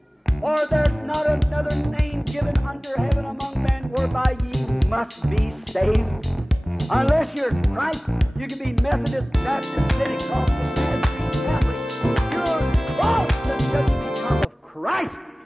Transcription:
0.28 D2, kick
0.57 open hi-hat
0.71 C2, high conga
0.85 A2, kick
1.14 muted fingered electric bass stroke, open hi-hat
1.28 D2
1.42 D2, kick
1.56 high conga
1.70 D2, open hi-hat
1.84 low conga
1.99 kick
2.12 A1
2.27 muted fingered electric bass stroke, open hi-hat, high conga
2.41 A1, low conga
2.55 C2, kick
2.84 open hi-hat
2.98 A#2, high conga
3.12 A2, kick
3.40 muted fingered electric bass stroke, open hi-hat
3.55 C2
3.68 kick
3.83 muted fingered electric bass stroke, high conga
3.97 E2, open hi-hat
4.11 low conga
4.25 kick
4.40 kick
4.53 C3, open hi-hat, high conga
4.68 C3, low conga
4.82 F1, kick
5.10 open hi-hat
5.24 D2, high conga
5.38 D2, kick
5.66 muted fingered electric bass stroke, open hi-hat
5.81 F1
5.95 F1, kick
6.10 high conga
6.23 F1, open hi-hat
6.38 low conga
6.51 kick
6.66 F2
6.80 muted fingered electric bass stroke, open hi-hat, high conga
6.94 A#2, low conga
7.08 A#1, kick
7.36 open hi-hat
7.51 F2, high conga
7.64 G2, kick
7.93 muted fingered electric bass stroke, open hi-hat
8.07 A#1
8.21 kick
8.36 high conga
8.49 open hi-hat
8.65 low conga
8.78 kick
8.92 A#2, kick
9.06 open hi-hat, high conga
9.20 low conga
9.34 D2 D3 F3 C4 E4 A4 C5 E6, kick, tambourine
9.48 tambourine
9.63 open hi-hat, tambourine
9.76 C2 D3 F3 C4 E4, tambourine, high conga
9.90 A2 C5, kick, clap, tambourine
10.05 D3 F3 C4 E4, finger snap
10.19 muted fingered electric bass stroke, open hi-hat, tambourine
10.34 D2, tambourine
10.48 D2 D3 F3 C4 F4 A4, kick, tambourine
10.62 tambourine, high conga
10.76 D2 D3 F3 C4 E4 A4, open hi-hat, tambourine
10.90 tambourine, low conga
11.04 kick, clap, tambourine
11.19 A1 D3 F3 C4 E4, tambourine
11.33 muted fingered electric bass stroke, open hi-hat, tambourine, high conga
11.47 A1, tambourine, low conga
11.60 C2 C3 G3 A#3 E4 A4 C6, kick, tambourine
11.75 tambourine
11.89 open hi-hat, tambourine
12.03 A#2 C3 G3 A#3 E4, tambourine, high conga
12.17 A2 G4, kick, clap, tambourine
12.31 C3 G3 A#3 E4, finger snap
12.45 muted fingered electric bass stroke, open hi-hat, tambourine
12.60 C2, tambourine
12.74 C3 G3 A#3 E4 G4, kick, tambourine
12.88 muted fingered electric bass stroke, clap, tambourine, high conga
13.02 E2 C3 G3 A#3 E4, open hi-hat, tambourine
13.18 tambourine, low conga
13.30 G4, kick, clap, tambourine
13.44 C3 G3 A#3 E4, kick, tambourine
13.59 C3, open hi-hat, tambourine, high conga
13.73 C3, tambourine, low conga
13.87 F1 D3 G3 A3 F4 A4 C5 G5 D6, kick, tambourine
14.02 tambourine
14.16 open hi-hat, tambourine
14.30 D2 D3 G3 A3 F4, tambourine, high conga

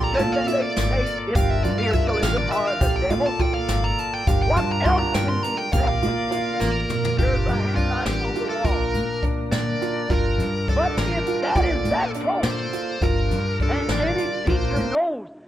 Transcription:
Already playing: A#1 A#3 F4 A4 D5
0.04 A#5
0.14 G#5
0.18 A#2 F4 A5, snare, closed hi-hat, shaker
0.33 F5
0.48 F4 E5, closed hi-hat
0.62 D5
0.77 G#1, snare, closed hi-hat, shaker
1.06 closed hi-hat, shaker
1.35 G1 G3 D4 F4 G4 A#4 F5, kick, closed hi-hat, shaker
1.50 E5
1.64 G2 F4 D5, closed hi-hat
1.78 F5
1.92 F4 E5, kick, closed hi-hat
2.08 D5
2.22 A1 F5, snare, closed hi-hat, shaker
2.38 D5
2.52 E5, closed hi-hat
2.67 F5
2.80 A#1 A#3 F4 G4 A4 D5, kick, closed hi-hat, shaker
2.96 G5
3.10 A#2 F4 F5, closed hi-hat
3.26 A5
3.39 F4 G5, kick, closed hi-hat
3.54 F5
3.69 G#1, snare, closed hi-hat, shaker
3.84 A#5
3.98 A5, closed hi-hat
4.14 G5
4.26 G1 G3 D4 F4 G4 A#4 F5, kick, closed hi-hat, shaker
4.42 G5
4.56 G2 F4 A5, closed hi-hat
4.72 A#5
4.85 F4 C6, kick, closed hi-hat
4.99 A#5
5.14 G2 G5, snare, closed hi-hat, shaker
5.29 C6
5.43 A#5, closed hi-hat
5.58 G5
5.73 A#1 A#3 F4 G4 A#4 D5 F5, kick, closed hi-hat, shaker
5.88 F5
6.02 A#2 F4, closed hi-hat
6.31 F4, closed hi-hat, shaker
6.60 A1 A#4, snare, shaker
6.89 mid tom, shaker
7.04 floor tom
7.18 G1 G3 D4 F4 G4 A#4, kick, closed hi-hat
7.48 G2, closed hi-hat
7.75 D4 F4, kick, closed hi-hat
8.05 A1 G4, snare, closed hi-hat
8.35 F4, closed hi-hat
8.49 A4
8.64 A#1 A#2 A#3 D4 F4 A#4, kick, closed hi-hat
8.94 A#2, closed hi-hat
9.23 D4, kick, closed hi-hat
9.52 A#2 D5, snare, closed hi-hat
9.82 F4, closed hi-hat
10.08 G1 G3 D4 F4 A#4, kick, closed hi-hat
10.38 G2, closed hi-hat
10.68 D4 A4, kick, closed hi-hat
10.97 A1 A#4, snare, closed hi-hat
11.26 F4, closed hi-hat
11.42 C5
11.54 A#1 A#3 F4 A4 D5, kick, closed hi-hat
11.84 A#2, closed hi-hat
12.14 D4, closed hi-hat
12.43 A#2 C5, snare, closed hi-hat
12.73 F4, closed hi-hat
13.00 G1 G3 D4 F4 A#4, kick, closed hi-hat
13.31 G2, closed hi-hat
13.60 D4 A4, kick, closed hi-hat
13.89 A1 D5, snare, closed hi-hat
14.18 F4, closed hi-hat
14.46 A#1 A#2 A#3 D4 F4 A#4 C5, kick, closed hi-hat
14.76 A#2, closed hi-hat

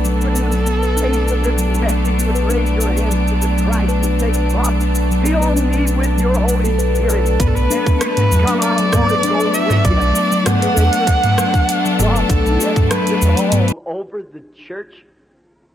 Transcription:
Already playing: B1 A3 B3 D4 D5
0.05 F#3 A4, shaker
0.21 D4, shaker
0.36 shaker
0.52 F#3, shaker
0.66 B3, shaker
0.82 B4, shaker
0.96 D4, shaker
1.13 shaker
1.28 shaker
1.44 shaker
1.58 F#3, shaker
1.74 D4, shaker
1.89 shaker
2.05 F#3, shaker
2.19 B3, shaker
2.35 B4, shaker
2.49 D4, shaker
2.66 shaker
2.81 shaker
2.97 shaker
3.11 F#3, shaker
3.27 D4, shaker
3.42 shaker
3.58 F#3, shaker
3.72 B3, shaker
3.88 B4, shaker
4.03 D4, shaker
4.19 shaker
4.34 shaker
4.50 shaker
4.64 F#3, shaker
4.80 D4, shaker
4.95 shaker
5.11 F#3, shaker
5.25 B3, shaker
5.41 B4, shaker
5.56 D4, shaker
5.73 shaker
5.87 shaker
6.03 shaker
6.17 F#3, shaker
6.33 D4, shaker
6.49 shaker
6.64 A4, shaker
6.78 B4, shaker
6.95 B4, shaker
7.09 D4 A4, shaker
7.26 shaker
7.39 B1 A3 B3 D4 A4 B4, kick, closed hi-hat, mid tom, shaker
7.47 A4
7.55 B1 B4, shaker
7.70 D4, shaker
7.86 kick, shaker
8.01 B4, cross-stick, closed hi-hat, shaker
8.17 closed hi-hat, mid tom, shaker
8.31 E2 F#3, shaker
8.47 D4, closed hi-hat, shaker
8.62 D5, closed hi-hat, shaker
8.78 F#3, closed hi-hat, shaker
8.93 kick, cross-stick, mid tom, shaker
9.09 B4, shaker
9.23 D4, closed hi-hat, shaker
9.40 shaker
9.54 E5, shaker
9.70 mid tom, shaker
9.85 B1 F#3 D5, kick, closed hi-hat, shaker
10.01 B1 D4, shaker
10.16 shaker
10.31 F#3, shaker
10.46 B3 F#5, cross-stick, closed hi-hat, mid tom, shaker
10.62 B4, closed hi-hat, shaker
10.76 E2 D4, shaker
10.93 closed hi-hat, shaker
11.07 kick, closed hi-hat, shaker
11.24 closed hi-hat, mid tom, shaker
11.38 F#3, cross-stick, shaker
11.54 D4, kick, shaker
11.69 closed hi-hat, shaker
11.85 F#3, shaker
11.99 F#1 B3 A4, mid tom, shaker
12.15 B4, shaker
12.29 B1 D4, kick, closed hi-hat, shaker
12.45 B1, shaker
12.61 shaker
12.76 kick, mid tom, shaker
12.91 F#3 B4, cross-stick, closed hi-hat, shaker
13.07 D4, closed hi-hat, shaker
13.22 E2, shaker
13.37 F#3, closed hi-hat, shaker
13.52 B3 B4, closed hi-hat, mid tom, shaker
13.68 B4, closed hi-hat, shaker

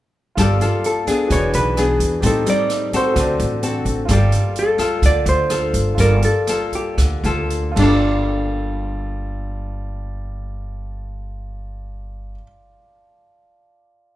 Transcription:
0.35 G1 G3 A#3 F4 A4, kick, cross-stick, closed hi-hat
0.40 G4 D5
0.61 A#3 F4 A4, closed hi-hat
0.84 A4, closed hi-hat
1.07 B3 D4 G#4, kick, cross-stick, closed hi-hat
1.28 E1 E3 F#4 G#4 B4, kick, closed hi-hat
1.32 C#5 D5
1.53 B1 B4, closed hi-hat
1.77 B3 D4 G#4, cross-stick, closed hi-hat
2.00 E2, kick, closed hi-hat
2.21 A1 A2 G3 C4 D#4 G4 A4 C5, kick, closed hi-hat
2.27 D#4 A4
2.46 G3 C4 D#4 D5, closed hi-hat
2.70 cross-stick, closed hi-hat
2.93 C4 F#4 A4 C5, kick, closed hi-hat
3.14 D2 D3 F#4 A4, kick, cross-stick, closed hi-hat
3.18 C5 D5
3.39 A1, closed hi-hat
3.63 C4 F#4 A4, closed hi-hat
3.85 A1, kick, closed hi-hat
4.05 G1 G3 F4 A4, kick, cross-stick, closed hi-hat
4.09 A#3 F4 G4 A4 D5
4.32 closed hi-hat
4.56 A4, closed hi-hat
4.78 A#3 F4 A4, kick, cross-stick, closed hi-hat
5.02 D2 D3 D5, kick, closed hi-hat
5.26 D2 C5, closed hi-hat
5.50 A#3 F4 A4, cross-stick, closed hi-hat
5.73 G1, kick, closed hi-hat
5.95 G1 F4 A4, kick, closed hi-hat
5.99 G3 A#3 F4 A4 A#4 D5
6.22 A4, closed hi-hat
6.47 A#3 F4 A4, cross-stick, closed hi-hat
6.72 G4, kick, closed hi-hat
6.98 D2 D3, kick, cross-stick, closed hi-hat
7.24 D2 A#3 F4 A4, closed hi-hat
7.50 closed hi-hat
7.72 F4 A4
7.76 G1 G3 A#3 D4 F4, kick, crash
7.82 A4 D5

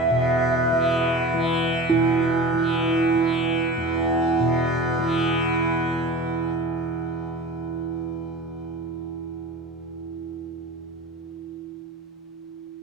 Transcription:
Already playing: E2 E3 E5
0.10 B2
0.72 E3
1.34 E3
1.90 B2 E4
2.53 E3
3.15 E3
3.77 E2
4.39 B2
4.99 E3

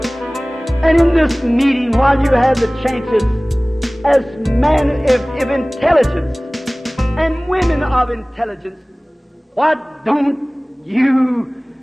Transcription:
Already playing: C3 G3 C4 D4 E4 G4 B4 D5 E5
0.02 C4, snare, closed hi-hat
0.21 B3
0.34 C4 G4 B4 D5 E5, shaker
0.67 kick, closed hi-hat
0.98 D4, kick, closed hi-hat, shaker
1.29 snare, closed hi-hat
1.61 closed hi-hat, shaker
1.92 A1 A3 C4 E4 G4 B4 C5, kick, closed hi-hat
2.23 D4, shaker
2.43 snare
2.55 C4, snare, closed hi-hat
2.87 A3 E4 G4 A4 B4, shaker
3.06 B3
3.20 A1, kick, closed hi-hat
3.51 kick, closed hi-hat, shaker
3.82 snare, closed hi-hat
4.13 shaker
4.45 C2 C4 G4 B4 D5 E5, kick, closed hi-hat
4.64 snare
4.77 A3, shaker
5.07 C4, snare, closed hi-hat
5.27 B3
5.39 C4 G4 B4 D5 E5, shaker
5.72 closed hi-hat
5.90 muted fingered electric bass stroke
6.04 B1 D4, closed hi-hat, shaker
6.35 closed hi-hat
6.54 snare
6.66 snare, shaker
6.85 snare
6.98 A1 A3 C4 E4 G4 B4 C5, kick, snare
7.61 A1 A3 C4 E4 G4 B4 C5, kick, snare

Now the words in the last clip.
And in this meeting, while you have the chances as men of, intelligence and women of intelligence, why don't you